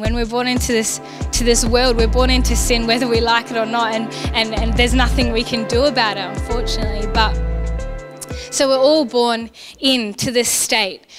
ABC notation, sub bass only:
X:1
M:4/4
L:1/16
Q:"Swing 16ths" 1/4=93
K:Ddor
V:1 name="Sub bass" clef=bass
D,,, z6 z D,,,4 A,,,4 | D,,, z8 z3 A,,,2 A,,,2 | D,,, z6 z D,,,4 A,,,4 | D,,, z8 z3 A,,, D,, G,,,2 |]